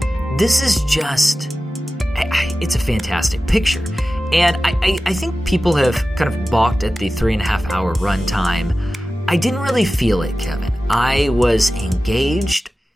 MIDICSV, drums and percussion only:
0, 0, Header, 1, 2, 480
1, 0, Start_track
1, 0, Tempo, 495868
1, 17, Time_signature, 4, 2, 24, 8
1, 12135, End_track
2, 0, Start_track
2, 0, Title_t, "Drums"
2, 17, Note_on_c, 9, 42, 84
2, 18, Note_on_c, 9, 36, 107
2, 114, Note_off_c, 9, 36, 0
2, 114, Note_off_c, 9, 42, 0
2, 498, Note_on_c, 9, 42, 73
2, 595, Note_off_c, 9, 42, 0
2, 738, Note_on_c, 9, 36, 96
2, 835, Note_off_c, 9, 36, 0
2, 977, Note_on_c, 9, 42, 72
2, 980, Note_on_c, 9, 26, 110
2, 1073, Note_off_c, 9, 42, 0
2, 1077, Note_off_c, 9, 26, 0
2, 1457, Note_on_c, 9, 42, 81
2, 1553, Note_off_c, 9, 42, 0
2, 1698, Note_on_c, 9, 42, 65
2, 1795, Note_off_c, 9, 42, 0
2, 1818, Note_on_c, 9, 42, 62
2, 1914, Note_off_c, 9, 42, 0
2, 1937, Note_on_c, 9, 36, 108
2, 1937, Note_on_c, 9, 42, 84
2, 2034, Note_off_c, 9, 36, 0
2, 2034, Note_off_c, 9, 42, 0
2, 2419, Note_on_c, 9, 42, 73
2, 2516, Note_off_c, 9, 42, 0
2, 2658, Note_on_c, 9, 36, 99
2, 2755, Note_off_c, 9, 36, 0
2, 2898, Note_on_c, 9, 42, 72
2, 2901, Note_on_c, 9, 26, 106
2, 2995, Note_off_c, 9, 42, 0
2, 2998, Note_off_c, 9, 26, 0
2, 3139, Note_on_c, 9, 36, 91
2, 3236, Note_off_c, 9, 36, 0
2, 3377, Note_on_c, 9, 42, 78
2, 3379, Note_on_c, 9, 36, 99
2, 3473, Note_off_c, 9, 42, 0
2, 3476, Note_off_c, 9, 36, 0
2, 3617, Note_on_c, 9, 42, 63
2, 3714, Note_off_c, 9, 42, 0
2, 3738, Note_on_c, 9, 42, 65
2, 3834, Note_off_c, 9, 42, 0
2, 3856, Note_on_c, 9, 42, 86
2, 3857, Note_on_c, 9, 36, 108
2, 3953, Note_off_c, 9, 42, 0
2, 3954, Note_off_c, 9, 36, 0
2, 4337, Note_on_c, 9, 42, 70
2, 4434, Note_off_c, 9, 42, 0
2, 4578, Note_on_c, 9, 36, 100
2, 4675, Note_off_c, 9, 36, 0
2, 4816, Note_on_c, 9, 42, 74
2, 4819, Note_on_c, 9, 26, 107
2, 4913, Note_off_c, 9, 42, 0
2, 4916, Note_off_c, 9, 26, 0
2, 5295, Note_on_c, 9, 42, 75
2, 5392, Note_off_c, 9, 42, 0
2, 5538, Note_on_c, 9, 42, 65
2, 5635, Note_off_c, 9, 42, 0
2, 5658, Note_on_c, 9, 42, 65
2, 5755, Note_off_c, 9, 42, 0
2, 5777, Note_on_c, 9, 42, 83
2, 5778, Note_on_c, 9, 36, 109
2, 5874, Note_off_c, 9, 36, 0
2, 5874, Note_off_c, 9, 42, 0
2, 6259, Note_on_c, 9, 42, 71
2, 6356, Note_off_c, 9, 42, 0
2, 6499, Note_on_c, 9, 36, 99
2, 6596, Note_off_c, 9, 36, 0
2, 6738, Note_on_c, 9, 42, 71
2, 6741, Note_on_c, 9, 26, 101
2, 6835, Note_off_c, 9, 42, 0
2, 6838, Note_off_c, 9, 26, 0
2, 6980, Note_on_c, 9, 36, 88
2, 7077, Note_off_c, 9, 36, 0
2, 7218, Note_on_c, 9, 42, 77
2, 7220, Note_on_c, 9, 36, 97
2, 7314, Note_off_c, 9, 42, 0
2, 7317, Note_off_c, 9, 36, 0
2, 7458, Note_on_c, 9, 42, 75
2, 7555, Note_off_c, 9, 42, 0
2, 7697, Note_on_c, 9, 42, 88
2, 7697, Note_on_c, 9, 49, 99
2, 7698, Note_on_c, 9, 36, 113
2, 7794, Note_off_c, 9, 36, 0
2, 7794, Note_off_c, 9, 42, 0
2, 7794, Note_off_c, 9, 49, 0
2, 8179, Note_on_c, 9, 42, 74
2, 8276, Note_off_c, 9, 42, 0
2, 8419, Note_on_c, 9, 36, 103
2, 8516, Note_off_c, 9, 36, 0
2, 8658, Note_on_c, 9, 42, 74
2, 8661, Note_on_c, 9, 26, 109
2, 8755, Note_off_c, 9, 42, 0
2, 8758, Note_off_c, 9, 26, 0
2, 9137, Note_on_c, 9, 42, 80
2, 9234, Note_off_c, 9, 42, 0
2, 9378, Note_on_c, 9, 42, 71
2, 9383, Note_on_c, 9, 37, 108
2, 9475, Note_off_c, 9, 42, 0
2, 9479, Note_off_c, 9, 37, 0
2, 9499, Note_on_c, 9, 42, 67
2, 9596, Note_off_c, 9, 42, 0
2, 9618, Note_on_c, 9, 36, 116
2, 9618, Note_on_c, 9, 42, 90
2, 9714, Note_off_c, 9, 36, 0
2, 9715, Note_off_c, 9, 42, 0
2, 10099, Note_on_c, 9, 42, 72
2, 10196, Note_off_c, 9, 42, 0
2, 10338, Note_on_c, 9, 36, 102
2, 10435, Note_off_c, 9, 36, 0
2, 10579, Note_on_c, 9, 42, 73
2, 10582, Note_on_c, 9, 26, 107
2, 10676, Note_off_c, 9, 42, 0
2, 10679, Note_off_c, 9, 26, 0
2, 10819, Note_on_c, 9, 36, 92
2, 10916, Note_off_c, 9, 36, 0
2, 11057, Note_on_c, 9, 42, 78
2, 11059, Note_on_c, 9, 36, 100
2, 11153, Note_off_c, 9, 42, 0
2, 11156, Note_off_c, 9, 36, 0
2, 11298, Note_on_c, 9, 42, 69
2, 11395, Note_off_c, 9, 42, 0
2, 11417, Note_on_c, 9, 42, 68
2, 11514, Note_off_c, 9, 42, 0
2, 11536, Note_on_c, 9, 42, 88
2, 11537, Note_on_c, 9, 36, 118
2, 11633, Note_off_c, 9, 36, 0
2, 11633, Note_off_c, 9, 42, 0
2, 12017, Note_on_c, 9, 42, 74
2, 12114, Note_off_c, 9, 42, 0
2, 12135, End_track
0, 0, End_of_file